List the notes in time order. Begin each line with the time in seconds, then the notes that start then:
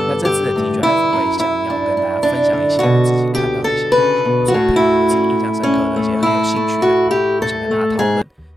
Already playing: G2 D3 B3 A4
0.25 G4
0.56 A2
0.83 G2 E4
1.13 F#2
1.40 E4
1.70 D4
1.97 D4
2.23 D4
2.53 D3
2.79 F#4
2.83 B2
3.35 G4
3.64 A4
3.92 B4
3.97 C#3
4.25 B2
4.48 F#4
4.54 A2
4.76 E4
5.11 C#4
5.63 C#4
5.96 A3
6.23 A2 E4
6.56 A3
6.82 F#4
7.11 G4
7.42 A4
7.71 A3
7.99 G#2 G#4